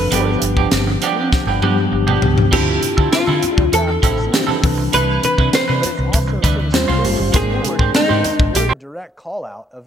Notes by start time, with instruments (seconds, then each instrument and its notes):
Already playing: tine electric piano F3 C4 D4 A4, hollow-body jazz guitar B4
0.11 fretless electric bass G1, clean electric guitar F3 B3 D4 G4, tine electric piano F3 B3 D4 G4, closed hi-hat
0.42 fretless electric bass G1, muted clean electric guitar stroke, closed hi-hat
0.57 clean electric guitar F3 B3 D4 G4, kick
0.71 fretless electric bass G1, muted clean electric guitar stroke, snare, closed hi-hat
0.87 muted clean electric guitar stroke
1.02 clean electric guitar F3 B3 D4 G4, closed hi-hat
1.17 clean electric guitar F3 B3 D4 G4
1.32 muted clean electric guitar stroke, kick, snare
1.46 fretless electric bass G1, clean electric guitar F3 B3 D4 G4
1.62 fretless electric bass G2, clean electric guitar F3 B3 D4 G4, tine electric piano F3 B3 D4 G4, high tom
1.77 muted clean electric guitar stroke
1.92 fretless electric bass G1, muted clean electric guitar stroke
2.07 clean electric guitar F3 B3 D4 G4, mid tom
2.22 fretless electric bass C#2, tine electric piano F3 B3 D4 G4, muted clean electric guitar stroke, floor tom
2.36 muted clean electric guitar stroke, floor tom
2.51 fretless electric bass D2, clean electric guitar F3 C4 E4 A4, tine electric piano C4 D4 E4 F4, hollow-body jazz guitar G4, kick, crash, low conga
2.81 muted clean electric guitar stroke, closed hi-hat, high conga
2.97 fretless electric bass D3, clean electric guitar F3 C4 E4 A4, kick
3.12 hollow-body jazz guitar F4, muted clean electric guitar stroke, muted fretless electric bass stroke, snare, closed hi-hat, muted conga
3.27 fretless electric bass D3, clean electric guitar F3 C4 E4 A4, high conga
3.43 muted clean electric guitar stroke, closed hi-hat, low conga
3.57 fretless electric bass D2, muted clean electric guitar stroke, kick
3.72 fretless electric bass E2, hollow-body jazz guitar A4, muted clean electric guitar stroke, closed hi-hat, muted conga
3.88 muted clean electric guitar stroke
4.02 fretless electric bass A1, clean electric guitar F3 C4 E4 A4, kick, closed hi-hat, muted conga, high conga
4.18 muted clean electric guitar stroke, high conga
4.33 tine electric piano E3 C4 D4 G4, muted clean electric guitar stroke, snare, closed hi-hat, muted conga
4.47 clean electric guitar F3 C4 E4 A4, high conga
4.63 fretless electric bass C2, tine electric piano E3 C4 D4 B4, muted clean electric guitar stroke, kick, open hi-hat, muted conga, low conga
4.78 muted clean electric guitar stroke
4.93 fretless electric bass C2, clean electric guitar G3 D4 E4 B4, hollow-body jazz guitar B4, closed hi-hat, low conga
5.23 hollow-body jazz guitar B4, muted clean electric guitar stroke, closed hi-hat, muted conga, high conga
5.38 fretless electric bass C3, clean electric guitar G3 D4 E4 B4, kick
5.53 hollow-body jazz guitar C5, muted clean electric guitar stroke, muted fretless electric bass stroke, snare, closed hi-hat, muted conga
5.68 fretless electric bass C3, clean electric guitar G3 D4 E4 B4, high conga
5.83 muted clean electric guitar stroke, closed hi-hat, low conga
5.98 fretless electric bass C2, muted clean electric guitar stroke
6.12 fretless electric bass C2, muted clean electric guitar stroke, kick, closed hi-hat, muted conga
6.28 muted clean electric guitar stroke
6.43 fretless electric bass D2, clean electric guitar G3 D4 E4 B4, kick, closed hi-hat, muted conga, high conga
6.57 muted clean electric guitar stroke, high conga
6.72 fretless electric bass D#2, tine electric piano G3 C#4 F4 C5, muted clean electric guitar stroke, snare, closed hi-hat, muted conga
6.88 fretless electric bass C2, clean electric guitar G3 C#4 F4 C5, high conga
7.03 fretless electric bass F#1, tine electric piano G3 C#4 F4 G4, muted clean electric guitar stroke, open hi-hat, muted conga, low conga
7.18 fretless electric bass G1, muted clean electric guitar stroke
7.33 fretless electric bass G#1, tine electric piano G#3 C4 D4 A#4, clean electric guitar A#3 D4 G4 C5, hollow-body jazz guitar G#4, kick, closed hi-hat, muted conga, low conga
7.64 muted clean electric guitar stroke, closed hi-hat, muted conga, high conga
7.79 fretless electric bass G#2, clean electric guitar A#3 D4 G4 C5, kick
7.94 hollow-body jazz guitar D#4, muted clean electric guitar stroke, muted fretless electric bass stroke, snare, closed hi-hat, muted conga
8.09 fretless electric bass G#2, clean electric guitar A#3 D4 G4 C5, high conga
8.24 muted clean electric guitar stroke, closed hi-hat, low conga
8.36 fretless electric bass G#1, hollow-body jazz guitar D4, muted clean electric guitar stroke, kick
8.54 fretless electric bass A#1, hollow-body jazz guitar G4, muted clean electric guitar stroke, closed hi-hat, muted conga
8.69 clean electric guitar D4 G4 C5